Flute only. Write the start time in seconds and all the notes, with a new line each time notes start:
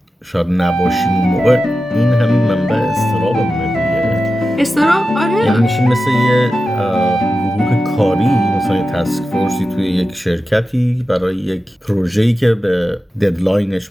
0.59 G5
1.24 F#5
1.38 E5
1.64 D5
2.69 A5
3.34 G5
3.50 F#5
3.74 E5
4.80 A5
5.46 G5
5.61 F#5
5.86 B5
6.52 A5
6.66 G5
6.92 G5
7.58 F#5
7.99 G5
9.32 G5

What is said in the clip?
شاید نباشیم اون موقع این همین منبع استرابمونه دیگه. استراب آره. یعنی میشیم مثل یه گروه کاری مثلا یه تسک فورسی توی یک شرکتی برای یک پروژه‌ای که به ددلاینش